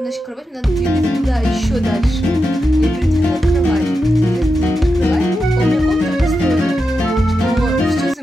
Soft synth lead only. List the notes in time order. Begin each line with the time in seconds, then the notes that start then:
Already playing: C5
0.67 F4
0.87 D#4
1.06 C#4
1.24 C4
1.35 A#3
1.45 A3
1.85 A#3
2.04 C4
2.26 D#4 F4
2.34 D#4
2.42 C#4
2.62 D#4
2.85 F4
2.97 F4
3.04 D#4
3.43 F4
3.65 D#4
3.83 C#4
4.01 D#4
4.22 F4
4.41 D#4
4.81 F4
5.02 D#4
5.21 F4
5.35 A4
5.41 F#4
5.62 D#4
5.81 D#4
6.03 C#4
6.20 F4
6.25 D#4
6.32 F4
6.36 F4
6.40 D#4
6.59 C#4
6.78 C4
7.01 A3
7.41 A#3
7.60 C4
7.78 D#4
7.96 C#4